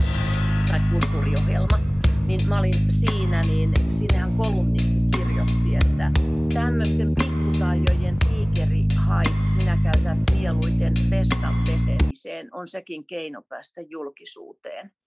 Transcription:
0.00 G#1
0.34 closed hi-hat
0.67 closed hi-hat
1.01 cross-stick, closed hi-hat
1.36 closed hi-hat
1.70 G1, kick, closed hi-hat
2.04 G#1, kick, closed hi-hat
2.39 closed hi-hat
2.73 closed hi-hat
3.07 cross-stick, closed hi-hat
3.43 closed hi-hat
3.76 A1, kick, closed hi-hat
4.09 A#1, kick, closed hi-hat
4.44 closed hi-hat
4.79 closed hi-hat
5.13 cross-stick, closed hi-hat
5.48 closed hi-hat
5.81 D2, kick, closed hi-hat
6.16 D#2, kick, closed hi-hat
6.51 closed hi-hat
6.85 closed hi-hat
7.17 D#2, cross-stick, closed hi-hat
7.54 closed hi-hat
7.87 G1, kick, closed hi-hat
8.21 G#1, kick, closed hi-hat
8.56 closed hi-hat
8.90 closed hi-hat
9.25 cross-stick, closed hi-hat
9.60 closed hi-hat
9.93 A1, kick, closed hi-hat
10.28 A#1, kick, closed hi-hat
10.62 closed hi-hat
10.96 closed hi-hat
11.31 cross-stick, closed hi-hat
11.66 closed hi-hat
11.99 D2, kick, closed hi-hat

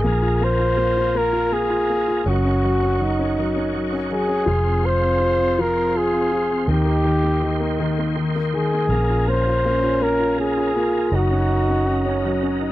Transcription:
Already playing: G#4
0.02 A#1 A#3 F4 A#4 F5 G#5 A#5
0.22 F4
0.41 A#3 C5
0.60 F4
0.77 A#3
0.97 F4
1.15 A#3 A#4
1.33 F4
1.52 A#3 G#4
1.70 F4
1.90 A#3
2.08 F4
2.26 F#1 F#3 C#4 F#4 D#5 F#5 C#6
2.45 C#4
2.65 F#3
2.83 C#4
2.99 F#3 D#4
3.19 C#4
3.38 F#3
3.56 C#4
3.74 F#3
3.93 C#4
4.11 F#3 G#4
4.29 C#4
4.46 F1 F3 F4 G#4 C5 F5 C6
4.65 C4
4.83 F4 C5
5.02 C4
5.20 F4
5.38 C4
5.59 F3 A#4
5.76 C4
5.95 F4 G#4
6.13 C4
6.32 F4
6.51 C4
6.68 D#2 D#3 D#4 G4 A#4 D#5 G5
6.85 A#3
7.05 D#3
7.24 A#3
7.42 D#3 D#4
7.60 A#3
7.80 D#3
7.98 A#3
8.16 D#3
8.36 A#3
8.54 D#3 G#4
8.74 A#3
8.89 A#1 A#3 C#4 A#4 F5 G#5 A#5
9.10 F4
9.28 A#3 C5
9.47 F4
9.65 A#3
9.83 F4
10.01 A#3 A#4
10.20 F4
10.39 A#3 G#4
10.57 F4
10.75 A#3 F4
10.94 F4
11.12 F#1 F#3 D#4 F#4 D#5 F#5
11.31 C#4
11.50 D#4
11.69 C#4
11.86 C#4 D#4
12.06 C#4
12.25 F#3
12.43 C#4
12.61 D#4

